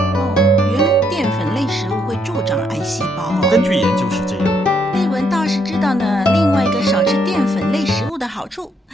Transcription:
Already playing: F#2 D4 A4 D5
0.15 B4
0.36 G2 C#5
0.58 D4 D5
0.79 G4 C#5
1.02 A4 B4
1.23 A2 A4
1.46 D4
1.68 F#4
1.91 G4
2.13 A2
2.35 C#5
2.57 E4
2.80 F#4
3.00 D3 D5
3.29 F#3 D4
3.43 C#5
3.56 F#3 D4
3.83 F#3 D4 B4
4.11 F#3 D4
4.39 F#3 D4
4.45 A4
4.66 D3 G4
4.93 G3 B3
5.19 G3 B3
5.46 G3 B3
5.73 G3 B3
6.00 G3 B3
6.26 G2 E5
6.53 G3 D4
6.66 D5
6.80 G3 D4
6.87 C#5
7.06 G3 D4 A#4
7.34 G3 D4
7.61 G3 D4
7.88 A2 A4

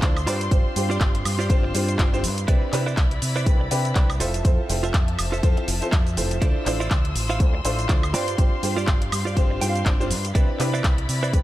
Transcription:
Already playing: F3 C6 E6
0.02 D2 D4 E4 F4 A4 C5 D5, kick, clap, closed hi-hat, shaker
0.17 high woodblock, shaker
0.26 G2 C4 D4 F4 G4 C5 D5, open hi-hat, shaker
0.41 closed hi-hat, shaker
0.51 G1 C4 D4 F4 G4 C5, kick, closed hi-hat, shaker
0.76 G2 C4 D4 F4 G4 C5, muted clean electric guitar stroke, open hi-hat, shaker
0.90 F4 G4 C5 D5, shaker
1.00 G1, kick, clap, closed hi-hat, high woodblock, shaker
1.15 closed hi-hat
1.25 G2, open hi-hat, high woodblock, shaker
1.39 F4 G4 C5 D5, shaker
1.49 G1 C4 D4 F4 G4 C5, kick, closed hi-hat, shaker
1.63 muted clean electric guitar stroke
1.74 G2 C4 D4 F4 G4 C5, muted clean electric guitar stroke, open hi-hat, shaker
1.88 muted clean electric guitar stroke, closed hi-hat, shaker
1.98 G1 C4 D4 F4 G4 C5 D5, kick, clap, closed hi-hat, shaker
2.13 C4 D4 F4 G4 C5, shaker
2.23 G2, muted clean electric guitar stroke, open hi-hat, shaker
2.38 closed hi-hat, shaker
2.48 C2 C4 D4 E4 G4 B4 C5 D5 B5, kick, closed hi-hat, shaker
2.72 C3 C4 D4 E4 G4 B4, muted clean electric guitar stroke, clap, open hi-hat, shaker
2.86 E4 B4 C5 D5, shaker
2.97 C2, kick, clap, closed hi-hat, high woodblock, shaker
3.11 closed hi-hat
3.22 C3, open hi-hat, shaker
3.36 E4 B4 C5 D5, shaker
3.46 C2 C4 D4 E4 G4 B4, kick, closed hi-hat, shaker
3.60 muted clean electric guitar stroke
3.71 C3 C4 D4 E4 G4 B4, muted clean electric guitar stroke, open hi-hat, shaker
3.85 muted clean electric guitar stroke, closed hi-hat, shaker
3.95 C2 C4 D4 E4 G4 B4 C5 D5, kick, clap, closed hi-hat, shaker
4.10 high woodblock, shaker
4.20 F1 F3 C4 E4 F4 A4 C5 E5 A5, open hi-hat, shaker
4.34 closed hi-hat, shaker
4.45 F2 C4 E4 F4 A4 C5, kick, closed hi-hat, shaker
4.69 F1 C4 F4 A4 C5 E5, muted clean electric guitar stroke, open hi-hat, shaker
4.83 F4 A4 C5 E5, closed hi-hat, shaker
4.94 F2, kick, clap, closed hi-hat, high woodblock, shaker
5.08 closed hi-hat
5.19 F1, open hi-hat, high woodblock, shaker
5.32 F4 A4 C5 E5, shaker
5.43 F2 C4 E4 F4 A4 C5, kick, closed hi-hat, shaker
5.57 muted clean electric guitar stroke, muted fingered electric bass stroke, closed hi-hat
5.68 F1, muted clean electric guitar stroke, open hi-hat, shaker
5.82 C4 E4 F4 A4 C5, muted clean electric guitar stroke, closed hi-hat, shaker
5.92 F2 F4 A4 C5 E5, kick, clap, closed hi-hat, shaker
6.07 closed hi-hat, shaker
6.17 F1 C4 E4 F4 A4 C5, muted clean electric guitar stroke, open hi-hat, shaker
6.31 closed hi-hat, shaker
6.41 D2 D4 E4 F4 A4 C5 D5 C6 E6, kick, closed hi-hat, shaker
6.66 A1 D4 E4 F4 A4 C5, muted clean electric guitar stroke, clap, open hi-hat, shaker
6.80 E4 F4 C5 D5, shaker
6.91 D2, kick, clap, closed hi-hat, high woodblock, shaker
7.05 closed hi-hat
7.15 A1, open hi-hat, shaker
7.30 E4 F4 C5 F5, shaker
7.40 D2 D4 E4 F4 A4 C5, kick, closed hi-hat, shaker
7.54 muted clean electric guitar stroke
7.64 A1 D4 E4 F4 A4 C5, muted clean electric guitar stroke, open hi-hat, shaker
7.78 muted clean electric guitar stroke, closed hi-hat, shaker
7.89 D4 E4 F4 A4 C5 D5, kick, clap, closed hi-hat, shaker
8.03 high woodblock, shaker
8.13 G2 C4 D4 F4 G4 C5 D5 F5, open hi-hat, shaker
8.28 closed hi-hat, shaker
8.38 G1 C4 D4 F4 G4 C5, kick, closed hi-hat, shaker
8.62 G2 C4 D4 F4 G4 C5, muted clean electric guitar stroke, open hi-hat, shaker
8.77 F4 G4 C5 D5, shaker
8.87 G1, kick, clap, closed hi-hat, high woodblock, shaker
9.02 closed hi-hat
9.12 G2, open hi-hat, high woodblock, shaker
9.25 F4 G4 C5 D5, shaker
9.36 G1 C4 D4 F4 G4 C5, kick, closed hi-hat, shaker
9.50 muted clean electric guitar stroke
9.61 G2 C4 D4 F4 G4 C5 G5, muted clean electric guitar stroke, open hi-hat, shaker
9.70 F5
9.75 muted clean electric guitar stroke, closed hi-hat, shaker
9.85 G1 C4 D4 F4 G4 C5 D5, kick, clap, closed hi-hat, shaker
10.00 C4 D4 F4 G4 C5, shaker
10.10 G2, muted clean electric guitar stroke, open hi-hat, shaker
10.25 closed hi-hat, shaker
10.35 C2 C4 D4 E4 G4 B4 C5 D5 B5, kick, closed hi-hat, shaker
10.59 C3 C4 D4 E4 G4 B4, muted clean electric guitar stroke, clap, open hi-hat, shaker
10.73 E4 B4 C5 D5, shaker
10.84 C2, kick, clap, closed hi-hat, high woodblock, shaker
10.98 closed hi-hat
11.09 C3, open hi-hat, shaker
11.23 E4 B4 C5 D5, shaker
11.33 C2 C4 D4 E4 G4 B4, kick, closed hi-hat, shaker

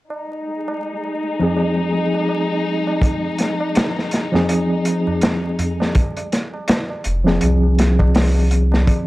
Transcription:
0.09 G#3 D#4 G#4, tabla na
0.32 tabla na
0.68 tabla na
0.83 tabla na
1.05 tabla na
1.40 F3 C4 G#4, tabla na, tabla ge
1.57 tabla na
1.78 tabla na
2.14 tabla na
2.29 tabla na
2.51 tabla na
2.87 tabla na
3.02 kick, closed hi-hat, tabla na
3.24 tabla na
3.38 snare, closed hi-hat
3.60 tabla na
3.75 snare, closed hi-hat, tabla na
3.97 snare, tabla na
4.11 snare, closed hi-hat
4.32 F3 C4 G#4, snare, tabla na, tabla ge
4.49 closed hi-hat, tabla na
4.70 tabla na
4.85 closed hi-hat
5.07 tabla na, tabla ge
5.21 snare, closed hi-hat, tabla na
5.43 tabla na
5.59 closed hi-hat, tabla ge
5.80 snare, tabla na
5.95 kick, closed hi-hat, tabla na
6.17 closed hi-hat, tabla na
6.32 snare, closed hi-hat
6.54 tabla na
6.68 snare, closed hi-hat, tabla na
6.90 tabla na
7.04 F1, closed hi-hat
7.24 F3 C4 G#4, snare, tabla na, tabla ge
7.41 C2, closed hi-hat, tabla na
7.63 tabla na
7.79 snare, closed hi-hat
7.99 kick, tabla na
8.15 snare, open hi-hat, tabla na
8.36 tabla na
8.51 closed hi-hat
8.72 snare, tabla na
8.87 kick, closed hi-hat, tabla na

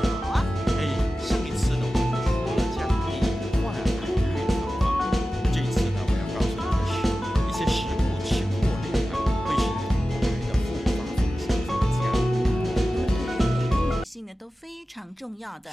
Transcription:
0.03 A1 F#3 A3 C#4 A4 E5, kick, snare, hi-hat pedal
0.22 D2 F#3 A3 C#4 A4 G5, snare
0.35 F#2 A2 E3 F#3 A3 C#4 A4 E5, kick, snare
0.54 F#3 A3 C#4 A4, snare
0.67 G2 F#3 A3 C#4 A4 E5, kick, snare, hi-hat pedal
0.86 F#3 A3 C#4 A4, snare
0.93 snare
0.98 D2 D3 F#3 B3 F#4 A4, kick, snare
1.17 B3 F#4 A4, snare
1.30 D2 F#3 B3 F#4 A4, kick, snare, hi-hat pedal
1.49 G2 B3 F#4 A4, snare
1.62 B2 D3 F#3 B3 F#4 A4, kick, snare
1.72 snare
1.81 B3 F#4 A4, snare
1.94 B2 F#3 B3 F#4 A4 A5, kick, snare, hi-hat pedal
2.13 B3 F#4 A4 E5, snare
2.26 A1 A2 E3 F#3 A3 C#4 F#4 C5, kick, snare
2.44 F#3 A3 C#4 F#4 A4, snare
2.57 A1 F#3 A3 C#4 F#4, kick, snare, hi-hat pedal
2.77 D2 F#3 A3 C#4 F#4 G4, snare
2.89 F#2 A2 E3 F#3 A3 C#4 E4 F#4, kick, snare
3.00 snare
3.07 F#3 A3 C#4 E4 F#4, snare
3.20 G2 F#3 A3 C#4 F#4, kick, snare, hi-hat pedal
3.40 F#3 A3 C#4 F#4, snare
3.53 A1 A2 E3 F#3 A3 C#4 F#4, kick, snare
3.72 F#3 A3 C#4 F#4, snare
3.85 A1 F#3 A3 C#4 F#4, kick, snare, hi-hat pedal
4.03 D2 A3 C#4 F#4, snare
4.07 F#3
4.17 F#2 A2 E3 F#3 A3 C#4 E4 F#4, kick, snare
4.35 F#3 A3 C#4 F#4 A4, snare
4.49 C#2 F#3 A3 C#4 F#4, kick, snare, hi-hat pedal
4.67 A3 C#4 F#4 B4, snare
4.71 F#3
4.81 D2 D3 F#3 B3 F#4 A4 C#5, kick, snare
4.99 B3 F#4 A4 F#5, snare
5.12 D2 F#3 B3 F#4 A4, kick, snare, hi-hat pedal
5.32 G2 B3 F#4 A4, snare
5.45 B2 D3 F#3 B3 F#4 A4, kick, snare
5.63 B3 F#4 A4, snare
5.75 G1 F#3 B3 F#4 A4, kick, snare, hi-hat pedal
5.94 B3 F#4 A4, snare
6.07 A1 A2 E3 F#3 A3 C#4 A4, kick, snare
6.26 F#3 A3 C#4 A4, snare
6.39 A1 F#3 A3 C#4 A4, kick, snare, hi-hat pedal
6.58 D2 F#3 A3 C#4 F#4 A4, snare
6.71 F#2 A2 E3 F#3 A3 C#4 E4 A4, kick, snare
6.82 snare
6.90 F#3 A3 C#4 A4, snare
7.03 G2 F#3 A3 C#4 A4, kick, snare, hi-hat pedal
7.22 F#3 A3 C#4 A4 B4, snare
7.35 A1 A2 E3 F#3 A3 C#4 A4 C#5, kick, snare
7.54 F#3 A3 C#4 A4 A5, snare
7.67 A1 F#3 A3 C#4 A4, kick, snare, hi-hat pedal
7.85 D2 F#3 A3 C#4 A4, snare
7.99 F#2 A2 E3 F#3 A3 C#4 A4, kick, snare
8.17 F#3 A3 C#4 A4, snare
8.30 G2 F#3 A3 C#4 A4, kick, snare, hi-hat pedal
8.50 F#3 A3 C#4 A4, snare
8.62 A1 A2 E3 F#3 A3 C#4 A4, kick, snare
8.82 F#3 A3 C#4 A4, snare
8.94 A1 F#3 A3 C#4 A4, kick, snare, hi-hat pedal
9.13 D2 F#3 A3 C#4 A4 C#5, snare
9.26 F#2 A2 E3 F#3 A3 C#4 A4, kick, snare
9.45 F#3 A3 C#4 A4 C#5, snare
9.58 G2 F#3 A3 C#4 A4, kick, snare, hi-hat pedal
9.77 F#3 A3 C#4 A4, snare
9.90 E1 E3 G#3 B3 C#4 G#4, kick, snare
10.09 B3 C#4 G#4, snare
10.22 E1 G#3 B3 C#4 G#4, kick, snare, hi-hat pedal
10.41 A1 B3 C#4 G#4, snare
10.54 C#2 E3 G#3 B3 C#4 G#4, kick, snare
10.64 snare
10.73 B3 C#4 G#4, snare
10.86 C#2 G#3 B3 C#4 G#4, kick, snare, hi-hat pedal
11.04 B3 C#4 G#4, snare
11.17 D2 D3 F#3 B3 F#4 A4, kick, snare
11.36 B3 F#4 A4, snare
11.49 D2 F#3 B3 F#4 A4, kick, snare, hi-hat pedal
11.68 G2 B3 F#4 A4 C#5, snare
11.81 B2 D3 F#3 B3 F#4 A4, kick, snare
12.00 B3 F#4 A4 C#5, snare
12.13 B2 F#3 B3 F#4 A4, kick, snare, hi-hat pedal
12.32 B3 F#4 A4, snare
12.45 A1 A2 E3 F#3 A3 C#4 F#4, kick, snare
12.64 F#3 A3 C#4 F#4, snare
12.76 A1 F#3 A3 C#4 F#4, kick, snare, hi-hat pedal
12.95 E2 F#3 A3 C#4 F#4, snare
13.08 D2 D3 F#3 A3 F#4 B4, kick, snare
13.18 snare
13.27 A3 F#4 B4 F#5, snare
13.39 B2 F#3 A3 F#4 B4 E5, kick, snare, hi-hat pedal
13.59 A3 F#4 B4, snare
13.71 E1 E3 G#3 B3 C#4 B4 C#5, kick, snare
13.90 B3 C#4 B4 E5, snare

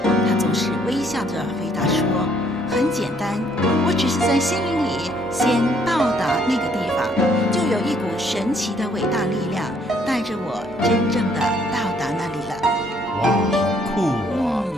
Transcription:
0.04 G#2 F#3 A#3 F#4 A#4
0.09 B3
1.80 C#2 G#2
1.84 F3 G#3 B3
1.90 D#4
2.72 B4
3.58 F#2
3.62 F#3 A#3 A#4 C#5
3.69 D#4
4.21 A#4 F5
5.40 C3 A#3 D#4 A#4 F#5
6.00 D#5
6.28 F5
6.89 C#5
7.17 G#2 F#3 A#3 C4 F#4 C5
7.22 F5
8.99 D3 G#3 C4 F#4
9.90 D#5
10.79 G2 F3 F5
10.84 A#4
10.90 A#3
11.41 F5 A5
12.63 F5 A#5
13.24 F3 G3 A3 G5
13.53 D5

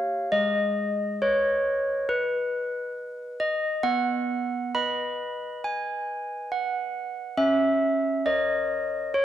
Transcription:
Already playing: G4 C#5 F5
0.32 G#3 D#5
1.22 B4 C#5 D#5
2.09 B4
3.40 D#5
3.83 B3 F#5
4.75 B4 D#5 B5
5.64 G#5
6.52 F#5
7.37 C#4 E5
8.26 A#4 C#5 D#5
9.14 C#5

